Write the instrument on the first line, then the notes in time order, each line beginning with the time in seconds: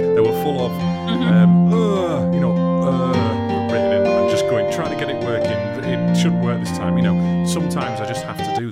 twelve-string acoustic guitar
Already playing: F2 C3 F3 A3 A4
0.00 D4
0.25 G4
0.59 F4
0.79 F2 F4
1.15 F3
1.74 C4
1.96 F2
2.33 F4
2.56 C4
2.91 F4
3.13 G2 A#3
3.49 G3
3.69 D4
4.05 F4
4.28 D3 F4
4.68 A#3
4.85 D#4
5.21 D4
5.41 C4 D4
5.48 A#2
5.83 F3
6.08 A#3
6.42 A#3
6.65 F2
7.01 F4
7.25 A#3
7.59 D4
7.81 C3 D#4
8.16 D#3
8.39 G4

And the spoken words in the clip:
They were full of, mm-hmm. um, uh, you know, uh, written in them, and just going trying to get it working. It should work this time. You know, sometimes I just have to do